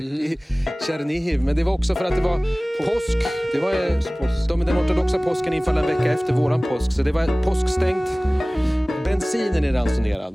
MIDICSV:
0, 0, Header, 1, 4, 480
1, 0, Start_track
1, 0, Tempo, 644468
1, 1572, Time_signature, 4, 2, 24, 8
1, 7559, End_track
2, 0, Start_track
2, 0, Title_t, "Hollow-body jazz guitar"
2, 0, Program_c, 0, 26
2, 496, Note_on_c, 0, 76, 85
2, 502, Note_on_c, 0, 70, 78
2, 505, Note_on_c, 0, 68, 71
2, 594, Note_off_c, 0, 68, 0
2, 602, Note_off_c, 0, 70, 0
2, 602, Note_off_c, 0, 76, 0
2, 602, Note_on_c, 0, 68, 82
2, 611, Note_on_c, 0, 70, 91
2, 611, Note_on_c, 0, 76, 96
2, 763, Note_off_c, 0, 68, 0
2, 768, Note_off_c, 0, 70, 0
2, 768, Note_off_c, 0, 76, 0
2, 1458, Note_on_c, 0, 76, 69
2, 1463, Note_on_c, 0, 70, 76
2, 1468, Note_on_c, 0, 68, 62
2, 1561, Note_off_c, 0, 68, 0
2, 1566, Note_off_c, 0, 70, 0
2, 1568, Note_off_c, 0, 76, 0
2, 1570, Note_on_c, 0, 68, 76
2, 1575, Note_on_c, 0, 70, 83
2, 1577, Note_on_c, 0, 76, 89
2, 1716, Note_off_c, 0, 68, 0
2, 1719, Note_off_c, 0, 70, 0
2, 1720, Note_off_c, 0, 76, 0
2, 2422, Note_on_c, 0, 78, 82
2, 2426, Note_on_c, 0, 70, 85
2, 2433, Note_on_c, 0, 68, 73
2, 2553, Note_off_c, 0, 78, 0
2, 2556, Note_off_c, 0, 70, 0
2, 2559, Note_off_c, 0, 68, 0
2, 2777, Note_on_c, 0, 68, 86
2, 2784, Note_on_c, 0, 70, 76
2, 2786, Note_on_c, 0, 76, 91
2, 2930, Note_off_c, 0, 68, 0
2, 2934, Note_off_c, 0, 70, 0
2, 2935, Note_off_c, 0, 76, 0
2, 3016, Note_on_c, 0, 68, 68
2, 3022, Note_on_c, 0, 70, 68
2, 3029, Note_on_c, 0, 76, 72
2, 3129, Note_off_c, 0, 68, 0
2, 3132, Note_off_c, 0, 70, 0
2, 3136, Note_off_c, 0, 76, 0
2, 3144, Note_on_c, 0, 76, 72
2, 3155, Note_on_c, 0, 70, 74
2, 3157, Note_on_c, 0, 68, 61
2, 3275, Note_off_c, 0, 76, 0
2, 3280, Note_off_c, 0, 70, 0
2, 3281, Note_off_c, 0, 68, 0
2, 3500, Note_on_c, 0, 63, 87
2, 3503, Note_on_c, 0, 69, 94
2, 3511, Note_on_c, 0, 73, 92
2, 3652, Note_off_c, 0, 63, 0
2, 3653, Note_off_c, 0, 69, 0
2, 3658, Note_off_c, 0, 73, 0
2, 4342, Note_on_c, 0, 73, 100
2, 4351, Note_on_c, 0, 69, 82
2, 4355, Note_on_c, 0, 63, 69
2, 4447, Note_off_c, 0, 63, 0
2, 4455, Note_off_c, 0, 69, 0
2, 4456, Note_on_c, 0, 63, 77
2, 4463, Note_off_c, 0, 73, 0
2, 4464, Note_on_c, 0, 69, 93
2, 4472, Note_on_c, 0, 73, 104
2, 4599, Note_off_c, 0, 63, 0
2, 4603, Note_off_c, 0, 69, 0
2, 4607, Note_off_c, 0, 73, 0
2, 4936, Note_on_c, 0, 63, 85
2, 4942, Note_on_c, 0, 69, 90
2, 4951, Note_on_c, 0, 73, 93
2, 5079, Note_off_c, 0, 63, 0
2, 5082, Note_off_c, 0, 69, 0
2, 5086, Note_off_c, 0, 73, 0
2, 5419, Note_on_c, 0, 63, 75
2, 5426, Note_on_c, 0, 69, 82
2, 5430, Note_on_c, 0, 73, 91
2, 5561, Note_off_c, 0, 63, 0
2, 5564, Note_off_c, 0, 69, 0
2, 5566, Note_off_c, 0, 73, 0
2, 6258, Note_on_c, 0, 75, 83
2, 6269, Note_on_c, 0, 63, 66
2, 6269, Note_on_c, 0, 69, 73
2, 6391, Note_off_c, 0, 75, 0
2, 6396, Note_off_c, 0, 69, 0
2, 6397, Note_off_c, 0, 63, 0
2, 6618, Note_on_c, 0, 63, 74
2, 6625, Note_on_c, 0, 69, 87
2, 6630, Note_on_c, 0, 73, 83
2, 6760, Note_off_c, 0, 63, 0
2, 6763, Note_off_c, 0, 69, 0
2, 6766, Note_off_c, 0, 73, 0
2, 6860, Note_on_c, 0, 63, 56
2, 6868, Note_on_c, 0, 69, 65
2, 6871, Note_on_c, 0, 73, 66
2, 6971, Note_off_c, 0, 63, 0
2, 6975, Note_off_c, 0, 69, 0
2, 6976, Note_off_c, 0, 73, 0
2, 6995, Note_on_c, 0, 73, 74
2, 6999, Note_on_c, 0, 69, 65
2, 7000, Note_on_c, 0, 63, 60
2, 7119, Note_off_c, 0, 73, 0
2, 7121, Note_off_c, 0, 69, 0
2, 7122, Note_off_c, 0, 63, 0
2, 7341, Note_on_c, 0, 63, 82
2, 7347, Note_on_c, 0, 69, 94
2, 7352, Note_on_c, 0, 73, 82
2, 7480, Note_off_c, 0, 63, 0
2, 7484, Note_off_c, 0, 69, 0
2, 7486, Note_off_c, 0, 73, 0
2, 7559, End_track
3, 0, Start_track
3, 0, Title_t, "Alto saxophone"
3, 0, Program_c, 1, 65
3, 1567, Note_on_c, 1, 66, 97
3, 1812, Note_on_c, 1, 69, 100
3, 1823, Note_off_c, 1, 66, 0
3, 1941, Note_on_c, 1, 70, 118
3, 1952, Note_off_c, 1, 69, 0
3, 2290, Note_off_c, 1, 70, 0
3, 2295, Note_on_c, 1, 70, 113
3, 3224, Note_off_c, 1, 70, 0
3, 3443, Note_on_c, 1, 66, 71
3, 3488, Note_on_c, 1, 63, 116
3, 3499, Note_off_c, 1, 66, 0
3, 3734, Note_on_c, 1, 66, 112
3, 3746, Note_off_c, 1, 63, 0
3, 4213, Note_off_c, 1, 66, 0
3, 4219, Note_on_c, 1, 66, 123
3, 5146, Note_off_c, 1, 66, 0
3, 5418, Note_on_c, 1, 66, 120
3, 6366, Note_on_c, 1, 63, 92
3, 6377, Note_off_c, 1, 66, 0
3, 6605, Note_off_c, 1, 63, 0
3, 6610, Note_on_c, 1, 63, 82
3, 6743, Note_on_c, 1, 66, 92
3, 6755, Note_off_c, 1, 63, 0
3, 6845, Note_off_c, 1, 66, 0
3, 6849, Note_on_c, 1, 66, 84
3, 7191, Note_off_c, 1, 66, 0
3, 7559, End_track
4, 0, Start_track
4, 0, Title_t, "Analog synth bass"
4, 0, Program_c, 2, 38
4, 256, Note_on_c, 2, 30, 52
4, 302, Note_off_c, 2, 30, 0
4, 369, Note_on_c, 2, 30, 101
4, 483, Note_off_c, 2, 30, 0
4, 848, Note_on_c, 2, 34, 54
4, 900, Note_off_c, 2, 34, 0
4, 977, Note_on_c, 2, 34, 93
4, 1078, Note_off_c, 2, 34, 0
4, 1084, Note_on_c, 2, 34, 97
4, 1299, Note_off_c, 2, 34, 0
4, 1326, Note_on_c, 2, 34, 86
4, 1441, Note_off_c, 2, 34, 0
4, 1562, Note_on_c, 2, 30, 124
4, 1890, Note_off_c, 2, 30, 0
4, 2178, Note_on_c, 2, 34, 53
4, 2224, Note_off_c, 2, 34, 0
4, 2292, Note_on_c, 2, 34, 90
4, 2404, Note_off_c, 2, 34, 0
4, 2770, Note_on_c, 2, 37, 57
4, 2821, Note_off_c, 2, 37, 0
4, 2896, Note_on_c, 2, 37, 94
4, 2997, Note_off_c, 2, 37, 0
4, 3140, Note_on_c, 2, 34, 87
4, 3239, Note_off_c, 2, 34, 0
4, 3252, Note_on_c, 2, 33, 86
4, 3364, Note_off_c, 2, 33, 0
4, 3381, Note_on_c, 2, 34, 98
4, 3480, Note_off_c, 2, 34, 0
4, 3495, Note_on_c, 2, 35, 121
4, 3817, Note_off_c, 2, 35, 0
4, 4107, Note_on_c, 2, 35, 56
4, 4150, Note_off_c, 2, 35, 0
4, 4221, Note_on_c, 2, 35, 101
4, 4329, Note_off_c, 2, 35, 0
4, 4460, Note_on_c, 2, 47, 85
4, 4569, Note_off_c, 2, 47, 0
4, 4695, Note_on_c, 2, 47, 111
4, 4806, Note_off_c, 2, 47, 0
4, 4823, Note_on_c, 2, 47, 99
4, 4921, Note_off_c, 2, 47, 0
4, 5065, Note_on_c, 2, 35, 88
4, 5162, Note_off_c, 2, 35, 0
4, 5180, Note_on_c, 2, 37, 86
4, 5288, Note_off_c, 2, 37, 0
4, 5308, Note_on_c, 2, 34, 90
4, 5403, Note_off_c, 2, 34, 0
4, 5415, Note_on_c, 2, 35, 116
4, 5737, Note_off_c, 2, 35, 0
4, 5784, Note_on_c, 2, 39, 84
4, 5881, Note_off_c, 2, 39, 0
4, 6023, Note_on_c, 2, 37, 53
4, 6067, Note_off_c, 2, 37, 0
4, 6139, Note_on_c, 2, 37, 99
4, 6248, Note_off_c, 2, 37, 0
4, 6378, Note_on_c, 2, 35, 77
4, 6586, Note_off_c, 2, 35, 0
4, 6741, Note_on_c, 2, 35, 92
4, 6839, Note_off_c, 2, 35, 0
4, 7091, Note_on_c, 2, 37, 90
4, 7203, Note_off_c, 2, 37, 0
4, 7219, Note_on_c, 2, 34, 99
4, 7318, Note_off_c, 2, 34, 0
4, 7334, Note_on_c, 2, 35, 112
4, 7559, Note_off_c, 2, 35, 0
4, 7559, End_track
0, 0, End_of_file